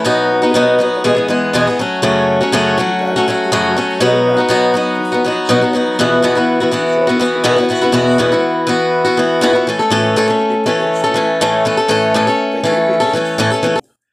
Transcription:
\new Staff \with { instrumentName = "Steel-string acoustic guitar" } { \time 4/4 \key e \major \tempo 4 = 122 <b, fis b dis' fis'>8. <b dis' fis'>16 <b, fis b dis' fis'>8 <fis b dis' fis'>8 <e, b, e gis b gis'>16 <e gis b gis'>16 <e gis b gis'>8 <e, b, e gis b gis'>16 <e b gis'>16 <fis a cis' fis'>8 | <fis, cis fis a cis' fis'>8. <fis a cis' fis'>16 <fis, cis fis a cis' fis'>8 <fis a cis' fis'>8. <fis a cis' fis'>16 <fis a cis' fis'>8 <fis, cis fis a cis' fis'>8 <fis a cis' fis'>8 | <b, fis b dis' fis'>8. <b dis' fis'>16 <b, fis b dis' fis'>8 <fis b dis' fis'>8. <b dis' fis'>16 <fis b dis' fis'>8 <b, fis b dis' fis'>16 <b dis' fis'>16 <fis b dis' fis'>8 | <e, b, e b e' fis'>8 <e, b, e b e' fis'>16 <e b e' fis'>8 <e b e' fis'>16 <e b e' fis'>8. <e b e' fis'>16 <e b e' fis'>8 <e, b, e b e' fis'>16 <e b e' fis'>16 <e b e' fis'>16 <e b e' fis'>16 |
<e, b, e b e' fis'>8 <e, b, e b e' fis'>16 <e b e' fis'>8. <e b e' fis'>8. <e b e' fis'>16 <e b e' fis'>8 <e, b, e b e' fis'>16 <e b e' fis'>16 <e a cis' a'>16 <a cis' a'>16 | <a, e a cis' a'>8 <a, e a cis' a'>16 <a cis' a'>8. <e a cis' a'>8. <a cis' a'>16 <e a cis' a'>8 <a, e a cis' a'>8 <e a cis' a'>16 <a cis' a'>16 | <a, e a cis' a'>8 <a, e a cis' a'>16 <a cis' a'>8. <e a cis' a'>8. <a cis' a'>16 <e a cis' a'>8 <a, e a cis' a'>16 <a cis' a'>16 <e a cis' a'>16 a'16 | }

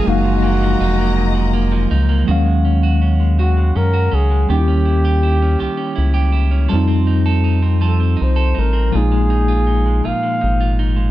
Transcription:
<<
  \new Staff \with { instrumentName = "String section" } { \time 6/8 \key dis \minor \tempo 4. = 54 <gis' dis'' eis'' ais''>2. | r2. | r2. | r2. |
r2. | }
  \new Staff \with { instrumentName = "Flugelhorn" } { \time 6/8 \key dis \minor fis'2~ fis'8 r8 | r4. fis'8 ais'8 gis'8 | g'2~ g'8 r8 | r4. a'8 c''8 ais'8 |
gis'4. eis''4 r8 | }
  \new Staff \with { instrumentName = "Clean electric guitar" } { \time 6/8 \key dis \minor fis,16 eis16 ais16 eis16 dis'16 ais16 fis,16 eis16 ais16 eis16 dis'16 ais16 | <dis fis'>16 gis16 cis'16 fis'16 cis'16 gis16 <dis fis'>16 gis16 cis'16 fis'16 cis'16 gis16 | <dis g'>16 cis'16 e'16 g'16 e'16 cis'16 <dis g'>16 cis'16 e'16 g'16 e'16 cis'16 | <f a'>16 c'16 ees'16 a'16 ees'16 c'16 <f a'>16 c'16 ees'16 a'16 ees'16 c'16 |
<ais, eis'>16 gis16 dis'16 eis'16 dis'16 gis16 <ais, eis'>16 gis16 dis'16 eis'16 dis'16 gis16 | }
  \new Staff \with { instrumentName = "Tine electric piano" } { \time 6/8 \key dis \minor <gis ais dis' eis''>2. | <eis fis gis cis' eis''>2. | <g ais cis' dis' e'>2. | <f g c' ees'>2. |
<eis gis ais dis'>2. | }
  \new Staff \with { instrumentName = "Analog synth bass" } { \clef bass \time 6/8 \key dis \minor fis,,4 eis,,4. cis,8 | dis,2 fis,8 cis,8 | dis,4. cis,8 cis,4 | f,2 c,8 a,,8 |
ais,,4. gis,,8 gis,,4 | }
>>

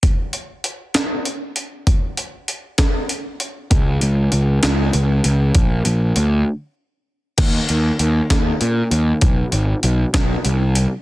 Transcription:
<<
  \new Staff \with { instrumentName = "Picked electric bass" } { \clef bass \time 6/8 \key bes \phrygian \tempo 4. = 65 r2. | r2. | des,8 des,8 des,8 des,8 des,8 des,8 | bes,,8 bes,,8 d,8 r4. |
ees,8 ees,8 ees,8 ees,8 bes,8 ees,8 | ces,8 aes,,8 ces,8 ces,8 c,4 | }
  \new DrumStaff \with { instrumentName = "Drums" } \drummode { \time 6/8 <hh bd>8 hh8 hh8 <hh sn>8 hh8 hh8 | <hh bd>8 hh8 hh8 <hh bd sn>8 hh8 hh8 | <hh bd>8 hh8 hh8 <hh sn>8 hh8 hh8 | <hh bd>8 hh8 hh8 r4. |
<cymc hh bd>8 hh8 hh8 <hh bd sn>8 hh8 hh8 | <hh bd>8 hh8 hh8 <hh bd sn>8 hh8 hh8 | }
>>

